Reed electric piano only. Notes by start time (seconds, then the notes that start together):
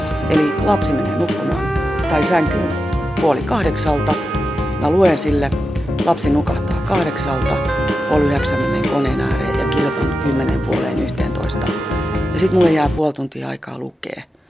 Already playing: G3 C#4 D#4 A#4
0.22 G3 C#4 D#4 C#5
0.56 G3 C#4 D#4 A#4
0.81 G3 C#4 D#4 A#4
1.28 G3 C#4 D#4 A#4
1.75 G#3 C#4 F4 C5
2.10 G#3 C#4 F4 C5
2.46 G#3 C#4 F4 C5
2.69 G#3 C#4 F4 A#4
2.77 C5
3.17 G#3 C#4 F4 G4
3.63 G#3 D#4 F#4 C5
3.99 G#3 D#4 F#4 C5
4.33 G#3 D#4 F#4 C5
4.58 G#3 D#4 F#4 C5
5.04 G#3 D#4 F#4 D#5
5.52 G#3 C#4 F4 C5
5.88 G#3 C#4 F4 C5
6.23 G#3 C#4 F4 C5
6.48 G#3 C#4 F4 C5
6.94 G#3 C#4 F4 C5
7.41 G#3 C#4 F4 C5
7.77 G#3 C#4 F4 C5
8.12 G#3 C#4 F4 C5
8.36 G#3 C#4 F4 C5
8.83 G#3 C#4 D#4 C5
8.90 F4
9.30 A#3 D#4 G4 C5
9.64 A#3 D#4 G4 A#4
10.00 A#3 D#4 G4 A#4
10.24 A#3 C#4 G4 C5
10.30 D#4
10.70 A#3 D#4 G4 C#5
10.78 D#5
11.18 G#3 D#4 F4 C5
11.54 G#3 D#4 F4 C5
11.90 G#3 D#4 F4 C5
12.13 G#3 D#4 F4 C5
12.60 G#3 D#4 F4 C5